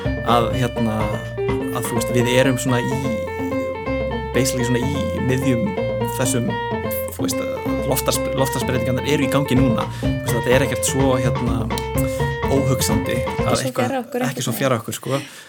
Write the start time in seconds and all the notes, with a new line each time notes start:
0.05 C2 C4 D5, kick
0.17 A3
0.28 C2 A#3 C5, cross-stick, closed hi-hat, low agogo
0.41 kick
0.50 C4 D5, kick
0.76 A#3 D5, closed hi-hat, low agogo
1.00 A#1 A3 C5, kick, cross-stick, low agogo
1.12 A3 D5
1.25 closed hi-hat
1.38 G4
1.48 C4, kick, cross-stick, low agogo
1.60 C4 A4
1.73 closed hi-hat
1.84 A#4, cross-stick, low agogo
1.96 A#1 A#3 C5
2.09 A3
2.19 A#3 A#4
2.44 C4 D5
2.68 A#3 A#4
2.91 F1 A3 A4
3.04 A3 C5
3.27 A4
3.39 C4
3.51 C4 C5
3.75 A4
3.86 C2 C4 C5
4.00 A3
4.11 A#3 A4
4.34 C4 C5
4.59 A#3 A#4
4.82 F2 A3 A4
4.94 A3 C5
5.18 A4
5.29 C4
5.42 C4 C5
5.66 A4
5.77 A#1 A#3 C5
5.89 A3
6.00 A#3 A#4
6.23 C4 D5
6.48 A#3 A#4
6.71 F1 A3 A4
6.84 A3 C5
7.09 muted clean electric guitar stroke
7.19 C4
7.30 C4 C5
7.57 A4
7.65 C2 C4 C5
7.78 A3
7.88 A#3 A4
8.14 C4 C5
8.38 A#3 A#4
8.61 F2 A3 A4
8.74 A3 C5
8.98 A4
9.08 C4
9.22 C4 C5
9.46 A4
9.56 A#1 A#3 C5, kick, closed hi-hat
9.69 A3, high conga
9.80 A#3, cross-stick, closed hi-hat, low agogo
9.93 closed hi-hat
10.03 C4 D5, kick, closed hi-hat, low conga
10.27 A#3 A#4, cross-stick, closed hi-hat, low conga, low agogo
10.41 closed hi-hat
10.52 F1 A3 A4, kick, cross-stick, closed hi-hat, low agogo
10.65 A3 C5
10.76 closed hi-hat
10.88 A4, closed hi-hat, high conga
10.99 C4, kick, cross-stick, closed hi-hat, low agogo
11.11 C4 C5
11.24 closed hi-hat, low conga
11.35 A4, cross-stick, closed hi-hat, low agogo
11.46 C2 C4, muted clean electric guitar stroke, kick, closed hi-hat
11.60 A3
11.70 A#3 A4, cross-stick, closed hi-hat, low agogo
11.83 closed hi-hat
11.94 C4 C5, kick, closed hi-hat, low conga
12.19 A#3 A#4, closed hi-hat, low conga, low agogo
12.31 closed hi-hat
12.43 F2 A3 A4, kick, cross-stick, closed hi-hat, low agogo
12.56 A3 C5
12.67 closed hi-hat
12.79 A4, closed hi-hat, high conga
12.91 C4, kick, cross-stick, closed hi-hat, low agogo
13.05 C5
13.14 closed hi-hat, low conga
13.27 A4, cross-stick, closed hi-hat, low agogo
13.38 A#1 A#3 C5, kick, closed hi-hat
13.51 A3, high conga